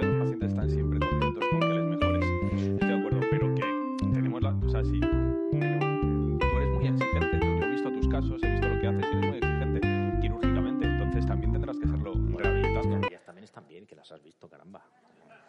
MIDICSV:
0, 0, Header, 1, 4, 480
1, 0, Start_track
1, 0, Tempo, 400802
1, 497, Time_signature, 5, 2, 24, 8
1, 15667, End_track
2, 0, Start_track
2, 0, Title_t, "Hollow-body jazz guitar"
2, 0, Program_c, 0, 26
2, 31, Note_on_c, 0, 69, 72
2, 359, Note_off_c, 0, 69, 0
2, 1217, Note_on_c, 0, 72, 88
2, 1453, Note_off_c, 0, 72, 0
2, 1457, Note_on_c, 0, 71, 89
2, 1522, Note_off_c, 0, 71, 0
2, 1698, Note_on_c, 0, 71, 90
2, 1929, Note_off_c, 0, 71, 0
2, 1934, Note_on_c, 0, 74, 102
2, 2381, Note_off_c, 0, 74, 0
2, 2414, Note_on_c, 0, 74, 105
2, 2650, Note_off_c, 0, 74, 0
2, 2655, Note_on_c, 0, 72, 97
2, 3102, Note_off_c, 0, 72, 0
2, 3370, Note_on_c, 0, 67, 80
2, 3850, Note_off_c, 0, 67, 0
2, 3855, Note_on_c, 0, 69, 84
2, 4301, Note_off_c, 0, 69, 0
2, 4335, Note_on_c, 0, 72, 78
2, 5007, Note_off_c, 0, 72, 0
2, 6016, Note_on_c, 0, 64, 80
2, 6719, Note_off_c, 0, 64, 0
2, 6723, Note_on_c, 0, 65, 80
2, 6955, Note_off_c, 0, 65, 0
2, 6960, Note_on_c, 0, 67, 90
2, 7680, Note_on_c, 0, 71, 96
2, 7708, Note_off_c, 0, 67, 0
2, 8390, Note_off_c, 0, 71, 0
2, 8395, Note_on_c, 0, 72, 98
2, 8627, Note_off_c, 0, 72, 0
2, 8638, Note_on_c, 0, 67, 90
2, 8868, Note_off_c, 0, 67, 0
2, 8881, Note_on_c, 0, 69, 89
2, 9121, Note_on_c, 0, 67, 79
2, 9135, Note_off_c, 0, 69, 0
2, 9799, Note_off_c, 0, 67, 0
2, 10094, Note_on_c, 0, 65, 85
2, 10322, Note_off_c, 0, 65, 0
2, 10327, Note_on_c, 0, 67, 92
2, 10809, Note_on_c, 0, 69, 82
2, 10825, Note_off_c, 0, 67, 0
2, 11034, Note_off_c, 0, 69, 0
2, 11048, Note_on_c, 0, 69, 87
2, 11114, Note_off_c, 0, 69, 0
2, 11283, Note_on_c, 0, 67, 90
2, 11762, Note_off_c, 0, 67, 0
2, 11767, Note_on_c, 0, 65, 91
2, 12444, Note_off_c, 0, 65, 0
2, 12492, Note_on_c, 0, 60, 80
2, 12940, Note_off_c, 0, 60, 0
2, 12979, Note_on_c, 0, 65, 77
2, 13891, Note_off_c, 0, 65, 0
2, 14897, Note_on_c, 0, 67, 85
2, 15134, Note_on_c, 0, 69, 99
2, 15145, Note_off_c, 0, 67, 0
2, 15599, Note_off_c, 0, 69, 0
2, 15604, Note_on_c, 0, 71, 97
2, 15667, Note_off_c, 0, 71, 0
2, 15667, End_track
3, 0, Start_track
3, 0, Title_t, "Vibraphone"
3, 0, Program_c, 1, 11
3, 10, Note_on_c, 1, 60, 78
3, 157, Note_off_c, 1, 60, 0
3, 253, Note_on_c, 1, 64, 72
3, 398, Note_off_c, 1, 64, 0
3, 733, Note_on_c, 1, 67, 74
3, 879, Note_off_c, 1, 67, 0
3, 973, Note_on_c, 1, 62, 78
3, 1119, Note_off_c, 1, 62, 0
3, 1211, Note_on_c, 1, 65, 70
3, 1357, Note_off_c, 1, 65, 0
3, 1451, Note_on_c, 1, 65, 74
3, 1741, Note_off_c, 1, 65, 0
3, 1931, Note_on_c, 1, 64, 79
3, 2077, Note_off_c, 1, 64, 0
3, 2172, Note_on_c, 1, 62, 72
3, 2318, Note_off_c, 1, 62, 0
3, 2413, Note_on_c, 1, 62, 78
3, 2558, Note_off_c, 1, 62, 0
3, 2651, Note_on_c, 1, 65, 76
3, 2797, Note_off_c, 1, 65, 0
3, 3128, Note_on_c, 1, 67, 78
3, 3275, Note_off_c, 1, 67, 0
3, 3367, Note_on_c, 1, 62, 81
3, 3514, Note_off_c, 1, 62, 0
3, 3610, Note_on_c, 1, 64, 74
3, 3756, Note_off_c, 1, 64, 0
3, 3848, Note_on_c, 1, 64, 82
3, 4139, Note_off_c, 1, 64, 0
3, 4327, Note_on_c, 1, 62, 79
3, 4474, Note_off_c, 1, 62, 0
3, 4564, Note_on_c, 1, 60, 74
3, 4712, Note_off_c, 1, 60, 0
3, 4805, Note_on_c, 1, 60, 76
3, 4952, Note_off_c, 1, 60, 0
3, 5045, Note_on_c, 1, 64, 77
3, 5192, Note_off_c, 1, 64, 0
3, 5526, Note_on_c, 1, 67, 79
3, 5673, Note_off_c, 1, 67, 0
3, 5771, Note_on_c, 1, 62, 82
3, 5916, Note_off_c, 1, 62, 0
3, 6013, Note_on_c, 1, 67, 75
3, 6158, Note_off_c, 1, 67, 0
3, 6256, Note_on_c, 1, 67, 82
3, 6544, Note_off_c, 1, 67, 0
3, 6734, Note_on_c, 1, 64, 83
3, 6878, Note_off_c, 1, 64, 0
3, 6978, Note_on_c, 1, 62, 73
3, 7121, Note_off_c, 1, 62, 0
3, 7211, Note_on_c, 1, 62, 76
3, 7356, Note_off_c, 1, 62, 0
3, 7450, Note_on_c, 1, 65, 74
3, 7595, Note_off_c, 1, 65, 0
3, 7930, Note_on_c, 1, 67, 74
3, 8076, Note_off_c, 1, 67, 0
3, 8168, Note_on_c, 1, 60, 79
3, 8314, Note_off_c, 1, 60, 0
3, 8410, Note_on_c, 1, 64, 73
3, 8556, Note_off_c, 1, 64, 0
3, 8650, Note_on_c, 1, 64, 77
3, 8940, Note_off_c, 1, 64, 0
3, 9131, Note_on_c, 1, 62, 76
3, 9276, Note_off_c, 1, 62, 0
3, 9370, Note_on_c, 1, 60, 67
3, 9516, Note_off_c, 1, 60, 0
3, 9609, Note_on_c, 1, 60, 74
3, 9755, Note_off_c, 1, 60, 0
3, 9849, Note_on_c, 1, 64, 71
3, 9994, Note_off_c, 1, 64, 0
3, 10087, Note_on_c, 1, 67, 78
3, 10234, Note_off_c, 1, 67, 0
3, 10327, Note_on_c, 1, 64, 70
3, 10618, Note_off_c, 1, 64, 0
3, 10811, Note_on_c, 1, 62, 65
3, 10956, Note_off_c, 1, 62, 0
3, 11050, Note_on_c, 1, 65, 75
3, 11196, Note_off_c, 1, 65, 0
3, 11294, Note_on_c, 1, 67, 67
3, 11439, Note_off_c, 1, 67, 0
3, 11535, Note_on_c, 1, 62, 73
3, 11824, Note_off_c, 1, 62, 0
3, 12014, Note_on_c, 1, 64, 73
3, 12159, Note_off_c, 1, 64, 0
3, 12253, Note_on_c, 1, 65, 67
3, 12398, Note_off_c, 1, 65, 0
3, 12490, Note_on_c, 1, 65, 82
3, 12636, Note_off_c, 1, 65, 0
3, 12730, Note_on_c, 1, 62, 74
3, 13021, Note_off_c, 1, 62, 0
3, 13218, Note_on_c, 1, 60, 71
3, 13362, Note_off_c, 1, 60, 0
3, 13455, Note_on_c, 1, 64, 76
3, 13600, Note_off_c, 1, 64, 0
3, 13696, Note_on_c, 1, 65, 71
3, 13841, Note_off_c, 1, 65, 0
3, 13940, Note_on_c, 1, 62, 72
3, 14229, Note_off_c, 1, 62, 0
3, 14421, Note_on_c, 1, 64, 74
3, 14564, Note_off_c, 1, 64, 0
3, 14661, Note_on_c, 1, 65, 71
3, 14804, Note_off_c, 1, 65, 0
3, 14902, Note_on_c, 1, 67, 84
3, 15045, Note_off_c, 1, 67, 0
3, 15141, Note_on_c, 1, 64, 76
3, 15429, Note_off_c, 1, 64, 0
3, 15618, Note_on_c, 1, 62, 67
3, 15667, Note_off_c, 1, 62, 0
3, 15667, End_track
4, 0, Start_track
4, 0, Title_t, "Fretless electric bass"
4, 0, Program_c, 2, 35
4, 18, Note_on_c, 2, 43, 82
4, 117, Note_off_c, 2, 43, 0
4, 138, Note_on_c, 2, 48, 78
4, 336, Note_off_c, 2, 48, 0
4, 497, Note_on_c, 2, 43, 88
4, 695, Note_off_c, 2, 43, 0
4, 738, Note_on_c, 2, 38, 86
4, 1232, Note_off_c, 2, 38, 0
4, 1334, Note_on_c, 2, 38, 83
4, 1533, Note_off_c, 2, 38, 0
4, 1816, Note_on_c, 2, 52, 81
4, 2311, Note_off_c, 2, 52, 0
4, 2417, Note_on_c, 2, 41, 79
4, 2812, Note_off_c, 2, 41, 0
4, 2897, Note_on_c, 2, 43, 87
4, 2995, Note_off_c, 2, 43, 0
4, 3013, Note_on_c, 2, 43, 83
4, 3311, Note_off_c, 2, 43, 0
4, 3371, Note_on_c, 2, 55, 83
4, 3571, Note_off_c, 2, 55, 0
4, 3732, Note_on_c, 2, 48, 85
4, 3832, Note_off_c, 2, 48, 0
4, 3971, Note_on_c, 2, 50, 78
4, 4072, Note_off_c, 2, 50, 0
4, 4087, Note_on_c, 2, 48, 93
4, 4288, Note_off_c, 2, 48, 0
4, 4809, Note_on_c, 2, 43, 89
4, 4911, Note_off_c, 2, 43, 0
4, 4933, Note_on_c, 2, 48, 81
4, 5131, Note_off_c, 2, 48, 0
4, 5291, Note_on_c, 2, 43, 93
4, 5491, Note_off_c, 2, 43, 0
4, 5533, Note_on_c, 2, 35, 93
4, 6028, Note_off_c, 2, 35, 0
4, 6133, Note_on_c, 2, 35, 89
4, 6331, Note_off_c, 2, 35, 0
4, 6614, Note_on_c, 2, 50, 87
4, 7108, Note_off_c, 2, 50, 0
4, 7213, Note_on_c, 2, 38, 88
4, 7609, Note_off_c, 2, 38, 0
4, 7695, Note_on_c, 2, 36, 87
4, 7793, Note_off_c, 2, 36, 0
4, 7811, Note_on_c, 2, 36, 84
4, 8109, Note_off_c, 2, 36, 0
4, 8167, Note_on_c, 2, 48, 86
4, 8367, Note_off_c, 2, 48, 0
4, 8532, Note_on_c, 2, 40, 77
4, 8632, Note_off_c, 2, 40, 0
4, 8772, Note_on_c, 2, 40, 79
4, 8871, Note_off_c, 2, 40, 0
4, 8887, Note_on_c, 2, 40, 89
4, 9087, Note_off_c, 2, 40, 0
4, 9611, Note_on_c, 2, 36, 81
4, 9711, Note_off_c, 2, 36, 0
4, 9734, Note_on_c, 2, 33, 79
4, 9931, Note_off_c, 2, 33, 0
4, 10094, Note_on_c, 2, 31, 85
4, 10490, Note_off_c, 2, 31, 0
4, 10571, Note_on_c, 2, 43, 86
4, 10770, Note_off_c, 2, 43, 0
4, 10932, Note_on_c, 2, 43, 68
4, 11131, Note_off_c, 2, 43, 0
4, 11288, Note_on_c, 2, 38, 77
4, 11687, Note_off_c, 2, 38, 0
4, 11773, Note_on_c, 2, 43, 77
4, 12071, Note_off_c, 2, 43, 0
4, 12132, Note_on_c, 2, 31, 75
4, 12332, Note_off_c, 2, 31, 0
4, 12496, Note_on_c, 2, 31, 85
4, 12694, Note_off_c, 2, 31, 0
4, 12972, Note_on_c, 2, 36, 78
4, 13271, Note_off_c, 2, 36, 0
4, 13338, Note_on_c, 2, 36, 84
4, 13634, Note_off_c, 2, 36, 0
4, 13698, Note_on_c, 2, 33, 78
4, 13896, Note_off_c, 2, 33, 0
4, 14183, Note_on_c, 2, 38, 81
4, 14379, Note_off_c, 2, 38, 0
4, 14543, Note_on_c, 2, 33, 80
4, 14739, Note_off_c, 2, 33, 0
4, 14897, Note_on_c, 2, 31, 90
4, 15293, Note_off_c, 2, 31, 0
4, 15377, Note_on_c, 2, 43, 91
4, 15576, Note_off_c, 2, 43, 0
4, 15667, End_track
0, 0, End_of_file